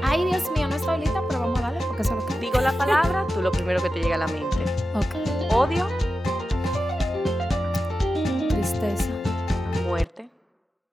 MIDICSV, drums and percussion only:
0, 0, Header, 1, 3, 480
1, 0, Start_track
1, 0, Tempo, 497100
1, 542, Time_signature, 4, 2, 24, 8
1, 9696, End_track
2, 0, Start_track
2, 0, Title_t, "Shekere"
2, 71, Note_on_c, 9, 82, 80
2, 168, Note_off_c, 9, 82, 0
2, 313, Note_on_c, 9, 82, 57
2, 409, Note_off_c, 9, 82, 0
2, 544, Note_on_c, 9, 82, 84
2, 640, Note_off_c, 9, 82, 0
2, 794, Note_on_c, 9, 82, 60
2, 890, Note_off_c, 9, 82, 0
2, 1016, Note_on_c, 9, 82, 85
2, 1112, Note_off_c, 9, 82, 0
2, 1258, Note_on_c, 9, 82, 63
2, 1355, Note_off_c, 9, 82, 0
2, 1502, Note_on_c, 9, 82, 85
2, 1599, Note_off_c, 9, 82, 0
2, 1742, Note_on_c, 9, 82, 65
2, 1839, Note_off_c, 9, 82, 0
2, 1981, Note_on_c, 9, 82, 81
2, 2077, Note_off_c, 9, 82, 0
2, 2218, Note_on_c, 9, 82, 67
2, 2315, Note_off_c, 9, 82, 0
2, 2451, Note_on_c, 9, 82, 87
2, 2547, Note_off_c, 9, 82, 0
2, 2701, Note_on_c, 9, 82, 64
2, 2797, Note_off_c, 9, 82, 0
2, 2931, Note_on_c, 9, 82, 79
2, 3027, Note_off_c, 9, 82, 0
2, 3179, Note_on_c, 9, 82, 62
2, 3276, Note_off_c, 9, 82, 0
2, 3412, Note_on_c, 9, 82, 92
2, 3509, Note_off_c, 9, 82, 0
2, 3647, Note_on_c, 9, 82, 64
2, 3744, Note_off_c, 9, 82, 0
2, 3888, Note_on_c, 9, 82, 76
2, 3984, Note_off_c, 9, 82, 0
2, 4124, Note_on_c, 9, 82, 66
2, 4221, Note_off_c, 9, 82, 0
2, 4360, Note_on_c, 9, 82, 75
2, 4457, Note_off_c, 9, 82, 0
2, 4611, Note_on_c, 9, 82, 99
2, 4708, Note_off_c, 9, 82, 0
2, 4838, Note_on_c, 9, 82, 68
2, 4934, Note_off_c, 9, 82, 0
2, 5073, Note_on_c, 9, 82, 90
2, 5170, Note_off_c, 9, 82, 0
2, 5202, Note_on_c, 9, 82, 25
2, 5298, Note_off_c, 9, 82, 0
2, 5308, Note_on_c, 9, 82, 74
2, 5405, Note_off_c, 9, 82, 0
2, 5557, Note_on_c, 9, 82, 86
2, 5654, Note_off_c, 9, 82, 0
2, 5679, Note_on_c, 9, 82, 27
2, 5776, Note_off_c, 9, 82, 0
2, 5789, Note_on_c, 9, 82, 68
2, 5885, Note_off_c, 9, 82, 0
2, 6034, Note_on_c, 9, 82, 77
2, 6130, Note_off_c, 9, 82, 0
2, 6173, Note_on_c, 9, 82, 25
2, 6268, Note_off_c, 9, 82, 0
2, 6268, Note_on_c, 9, 82, 67
2, 6364, Note_off_c, 9, 82, 0
2, 6500, Note_on_c, 9, 82, 82
2, 6596, Note_off_c, 9, 82, 0
2, 6651, Note_on_c, 9, 82, 27
2, 6747, Note_off_c, 9, 82, 0
2, 6764, Note_on_c, 9, 82, 65
2, 6861, Note_off_c, 9, 82, 0
2, 7149, Note_on_c, 9, 82, 25
2, 7246, Note_off_c, 9, 82, 0
2, 7253, Note_on_c, 9, 82, 64
2, 7350, Note_off_c, 9, 82, 0
2, 7481, Note_on_c, 9, 82, 80
2, 7577, Note_off_c, 9, 82, 0
2, 7625, Note_on_c, 9, 82, 22
2, 7722, Note_off_c, 9, 82, 0
2, 7728, Note_on_c, 9, 82, 60
2, 7824, Note_off_c, 9, 82, 0
2, 7968, Note_on_c, 9, 82, 74
2, 8064, Note_off_c, 9, 82, 0
2, 8095, Note_on_c, 9, 82, 23
2, 8192, Note_off_c, 9, 82, 0
2, 8205, Note_on_c, 9, 82, 59
2, 8302, Note_off_c, 9, 82, 0
2, 8441, Note_on_c, 9, 82, 70
2, 8538, Note_off_c, 9, 82, 0
2, 8587, Note_on_c, 9, 82, 23
2, 8684, Note_off_c, 9, 82, 0
2, 8685, Note_on_c, 9, 82, 61
2, 8781, Note_off_c, 9, 82, 0
2, 8928, Note_on_c, 9, 82, 71
2, 9024, Note_off_c, 9, 82, 0
2, 9057, Note_on_c, 9, 82, 24
2, 9153, Note_off_c, 9, 82, 0
2, 9157, Note_on_c, 9, 82, 62
2, 9253, Note_off_c, 9, 82, 0
2, 9406, Note_on_c, 9, 82, 79
2, 9503, Note_off_c, 9, 82, 0
2, 9540, Note_on_c, 9, 82, 20
2, 9637, Note_off_c, 9, 82, 0
2, 9638, Note_on_c, 9, 82, 57
2, 9696, Note_off_c, 9, 82, 0
2, 9696, End_track
3, 0, Start_track
3, 0, Title_t, "Drums"
3, 62, Note_on_c, 9, 36, 81
3, 159, Note_off_c, 9, 36, 0
3, 305, Note_on_c, 9, 38, 59
3, 323, Note_on_c, 9, 68, 59
3, 402, Note_off_c, 9, 38, 0
3, 419, Note_off_c, 9, 68, 0
3, 542, Note_on_c, 9, 36, 80
3, 639, Note_off_c, 9, 36, 0
3, 676, Note_on_c, 9, 38, 60
3, 686, Note_on_c, 9, 68, 59
3, 772, Note_off_c, 9, 38, 0
3, 782, Note_off_c, 9, 68, 0
3, 1018, Note_on_c, 9, 38, 61
3, 1021, Note_on_c, 9, 36, 78
3, 1021, Note_on_c, 9, 68, 59
3, 1114, Note_off_c, 9, 38, 0
3, 1117, Note_off_c, 9, 36, 0
3, 1118, Note_off_c, 9, 68, 0
3, 1262, Note_on_c, 9, 38, 63
3, 1359, Note_off_c, 9, 38, 0
3, 1501, Note_on_c, 9, 36, 85
3, 1503, Note_on_c, 9, 68, 56
3, 1505, Note_on_c, 9, 38, 65
3, 1597, Note_off_c, 9, 36, 0
3, 1599, Note_off_c, 9, 68, 0
3, 1602, Note_off_c, 9, 38, 0
3, 1737, Note_on_c, 9, 68, 54
3, 1738, Note_on_c, 9, 38, 60
3, 1833, Note_off_c, 9, 68, 0
3, 1835, Note_off_c, 9, 38, 0
3, 1976, Note_on_c, 9, 36, 86
3, 2073, Note_off_c, 9, 36, 0
3, 2113, Note_on_c, 9, 38, 25
3, 2209, Note_off_c, 9, 38, 0
3, 2217, Note_on_c, 9, 38, 61
3, 2219, Note_on_c, 9, 68, 56
3, 2313, Note_off_c, 9, 38, 0
3, 2316, Note_off_c, 9, 68, 0
3, 2457, Note_on_c, 9, 36, 82
3, 2554, Note_off_c, 9, 36, 0
3, 2580, Note_on_c, 9, 68, 58
3, 2584, Note_on_c, 9, 38, 60
3, 2677, Note_off_c, 9, 68, 0
3, 2681, Note_off_c, 9, 38, 0
3, 2930, Note_on_c, 9, 68, 57
3, 2932, Note_on_c, 9, 38, 64
3, 2936, Note_on_c, 9, 36, 77
3, 3026, Note_off_c, 9, 68, 0
3, 3029, Note_off_c, 9, 38, 0
3, 3032, Note_off_c, 9, 36, 0
3, 3171, Note_on_c, 9, 38, 64
3, 3268, Note_off_c, 9, 38, 0
3, 3410, Note_on_c, 9, 38, 62
3, 3414, Note_on_c, 9, 36, 83
3, 3415, Note_on_c, 9, 68, 56
3, 3506, Note_off_c, 9, 38, 0
3, 3511, Note_off_c, 9, 36, 0
3, 3511, Note_off_c, 9, 68, 0
3, 3646, Note_on_c, 9, 38, 61
3, 3648, Note_on_c, 9, 68, 54
3, 3743, Note_off_c, 9, 38, 0
3, 3744, Note_off_c, 9, 68, 0
3, 3891, Note_on_c, 9, 36, 83
3, 3987, Note_off_c, 9, 36, 0
3, 4123, Note_on_c, 9, 38, 54
3, 4124, Note_on_c, 9, 68, 58
3, 4220, Note_off_c, 9, 38, 0
3, 4220, Note_off_c, 9, 68, 0
3, 4367, Note_on_c, 9, 36, 86
3, 4464, Note_off_c, 9, 36, 0
3, 4494, Note_on_c, 9, 38, 62
3, 4510, Note_on_c, 9, 68, 60
3, 4590, Note_off_c, 9, 38, 0
3, 4606, Note_off_c, 9, 68, 0
3, 4840, Note_on_c, 9, 38, 63
3, 4844, Note_on_c, 9, 36, 87
3, 4845, Note_on_c, 9, 68, 58
3, 4937, Note_off_c, 9, 38, 0
3, 4941, Note_off_c, 9, 36, 0
3, 4942, Note_off_c, 9, 68, 0
3, 5077, Note_on_c, 9, 38, 67
3, 5173, Note_off_c, 9, 38, 0
3, 5318, Note_on_c, 9, 68, 59
3, 5325, Note_on_c, 9, 36, 86
3, 5325, Note_on_c, 9, 38, 71
3, 5414, Note_off_c, 9, 68, 0
3, 5422, Note_off_c, 9, 36, 0
3, 5422, Note_off_c, 9, 38, 0
3, 5557, Note_on_c, 9, 68, 59
3, 5572, Note_on_c, 9, 38, 64
3, 5653, Note_off_c, 9, 68, 0
3, 5668, Note_off_c, 9, 38, 0
3, 5806, Note_on_c, 9, 36, 96
3, 5902, Note_off_c, 9, 36, 0
3, 6031, Note_on_c, 9, 68, 63
3, 6047, Note_on_c, 9, 38, 65
3, 6128, Note_off_c, 9, 68, 0
3, 6143, Note_off_c, 9, 38, 0
3, 6285, Note_on_c, 9, 36, 87
3, 6382, Note_off_c, 9, 36, 0
3, 6411, Note_on_c, 9, 68, 61
3, 6420, Note_on_c, 9, 38, 61
3, 6508, Note_off_c, 9, 68, 0
3, 6517, Note_off_c, 9, 38, 0
3, 6760, Note_on_c, 9, 38, 68
3, 6763, Note_on_c, 9, 36, 86
3, 6765, Note_on_c, 9, 68, 63
3, 6857, Note_off_c, 9, 38, 0
3, 6859, Note_off_c, 9, 36, 0
3, 6861, Note_off_c, 9, 68, 0
3, 7002, Note_on_c, 9, 38, 73
3, 7098, Note_off_c, 9, 38, 0
3, 7247, Note_on_c, 9, 36, 94
3, 7247, Note_on_c, 9, 38, 69
3, 7255, Note_on_c, 9, 68, 59
3, 7343, Note_off_c, 9, 36, 0
3, 7344, Note_off_c, 9, 38, 0
3, 7352, Note_off_c, 9, 68, 0
3, 7474, Note_on_c, 9, 68, 59
3, 7491, Note_on_c, 9, 38, 62
3, 7570, Note_off_c, 9, 68, 0
3, 7588, Note_off_c, 9, 38, 0
3, 7728, Note_on_c, 9, 36, 90
3, 7825, Note_off_c, 9, 36, 0
3, 7860, Note_on_c, 9, 38, 26
3, 7956, Note_off_c, 9, 38, 0
3, 7966, Note_on_c, 9, 38, 65
3, 7966, Note_on_c, 9, 68, 63
3, 8063, Note_off_c, 9, 38, 0
3, 8063, Note_off_c, 9, 68, 0
3, 8209, Note_on_c, 9, 36, 91
3, 8305, Note_off_c, 9, 36, 0
3, 8330, Note_on_c, 9, 68, 64
3, 8343, Note_on_c, 9, 38, 70
3, 8426, Note_off_c, 9, 68, 0
3, 8440, Note_off_c, 9, 38, 0
3, 8683, Note_on_c, 9, 68, 66
3, 8689, Note_on_c, 9, 38, 73
3, 8691, Note_on_c, 9, 36, 89
3, 8780, Note_off_c, 9, 68, 0
3, 8786, Note_off_c, 9, 38, 0
3, 8787, Note_off_c, 9, 36, 0
3, 8936, Note_on_c, 9, 38, 72
3, 9033, Note_off_c, 9, 38, 0
3, 9153, Note_on_c, 9, 68, 66
3, 9173, Note_on_c, 9, 36, 92
3, 9176, Note_on_c, 9, 38, 72
3, 9250, Note_off_c, 9, 68, 0
3, 9269, Note_off_c, 9, 36, 0
3, 9272, Note_off_c, 9, 38, 0
3, 9392, Note_on_c, 9, 68, 62
3, 9414, Note_on_c, 9, 38, 68
3, 9489, Note_off_c, 9, 68, 0
3, 9511, Note_off_c, 9, 38, 0
3, 9655, Note_on_c, 9, 36, 91
3, 9696, Note_off_c, 9, 36, 0
3, 9696, End_track
0, 0, End_of_file